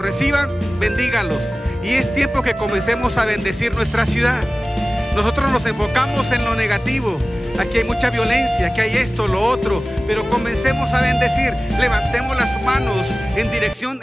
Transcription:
Already playing: A#1 A#2 F3 A#3 D4 F4 A#4 D5 F5
0.14 D4, closed hi-hat
0.26 F2 F3 A#4, kick, closed hi-hat
0.49 F4, closed hi-hat
0.61 A#3, snare, closed hi-hat
0.83 A#4 C5, kick, closed hi-hat
0.96 A#1 A#2, kick, closed hi-hat
1.17 A#4 D5, closed hi-hat
1.31 A#3 F4, snare, closed hi-hat
1.52 D4 A#4, closed hi-hat
1.66 F2 F3 F4, kick, closed hi-hat
1.88 F4 D5, closed hi-hat
1.99 A#3, snare, closed hi-hat
2.22 A#4 D5, kick, closed hi-hat
2.34 C2 C3 E5, kick, closed hi-hat
2.57 C5, closed hi-hat
2.69 G3 G4 D5 F5, snare, closed hi-hat
2.90 E4 C5 E5, closed hi-hat
3.04 G1 C3 C5, kick, closed hi-hat
3.27 G4, closed hi-hat
3.38 G3, snare, closed hi-hat
3.60 C5, closed hi-hat
3.73 D2 D3, kick, crash
3.96 A4, ride
4.08 A3 F4, snare, ride
4.30 D4 A4, ride
4.42 A1 A2 A4 D5, kick, ride
4.63 F4 F5, ride
4.77 A3, snare, ride
4.98 A4 D5, kick, ride
5.12 D2 D3, kick, ride
5.35 A4, ride
5.47 A3 F4, snare, ride
5.68 D4 A4, ride
5.82 A1 A2 A4 D5, kick, ride
6.04 F4 F5, ride
6.16 D3, snare, ride
6.39 C3 D5, kick, ride
6.51 A#1 A#2, kick, ride
6.74 A#4, ride
6.86 A#3 F4, snare, ride
7.08 D4, ride
7.20 F1 F3 A#4, kick, ride
7.43 F4 A#4, ride
7.54 A#3 C5, snare, ride
7.78 A#4 D5, kick, ride
7.90 A#1 A#2 F5, kick, ride
8.12 A#4 F5, ride
8.24 G1 A#3 F4, snare, ride
8.47 D4, ride
8.59 A1 F3 A#4, kick, ride
8.81 F4, ride
8.93 A#1 A#3, snare, ride
9.16 A#4, ride
9.27 C2 C3 G3 E4 G4 C5, kick, ride
9.50 C5, ride
9.62 G3 G4, snare, ride
9.85 E4, ride
9.97 G1 C3 C5, kick, ride
10.20 G4 A4, ride
10.31 G3 C5, snare, ride
10.53 C5 D5, kick, ride
10.66 D2 D3 F5, kick, ride
10.89 A4 F5, ride
11.01 A3 F4, snare, ride
11.24 D4, ride
11.36 A1 A2 A4, kick, ride
11.58 F4, ride
11.70 A3 G5, snare, ride
11.93 A4 F5, kick, ride
12.05 C2 C3 G5, kick, ride
12.29 C5 G5, ride
12.40 G3 G4 G5, snare, ride
12.63 E4 G5, ride
12.74 A#1 C3 A4 G5, kick, ride
12.87 C5
12.97 E4 G5, ride
13.04 G4
13.09 C2 G3 G5, snare, ride
13.31 C5 D5, kick, ride
13.45 D2 D3, kick, ride
13.68 A4, ride

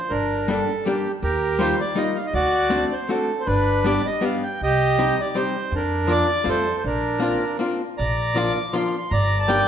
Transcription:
Already playing: C5
0.09 G1 D4 A#4
0.48 G3 A#3 D4 G4 A4
0.85 G3 A#3 D4 G4
1.23 D#2 G4 A#4
1.59 G3 A#3 D#4 F4 C5
1.80 D5
1.95 G3 A#3 D#4 F4 D#5
2.16 F5
2.26 D#5
2.34 D2 F#4 D5
2.70 A3 C4 D4 F#4
2.92 C5
3.09 A3 C4 D4 F#4 A4
3.40 C5
3.46 G1 D4 B4
3.84 G3 B3 D4 G4 D5
4.06 D#5
4.21 G3 B3 D4 G4 F5
4.44 G5
4.61 C2 G4 D#5
4.98 G3 C4 D#4 G4
5.20 D5
5.35 G3 C4 D#4 G4 C5
5.72 F2 D4
5.76 A#4
6.08 F3 A#3 D4 F4
6.12 D5
6.44 F2 G3 A3 C4 F4
6.49 A4 C5
6.78 C5
6.84 A#1 D4 A#4
7.20 A#3 C4 D4 F4
7.59 A#3 C4 D4 F4
7.97 A#1 D5 A#5
8.35 F3 A#3 D4 F4 D6
8.73 F3 A#3 D4 F4 C6
8.86 C6
8.98 C6
9.11 G1 D5 A#5
9.39 A5
9.48 G3 A#3 D4 G4 G5

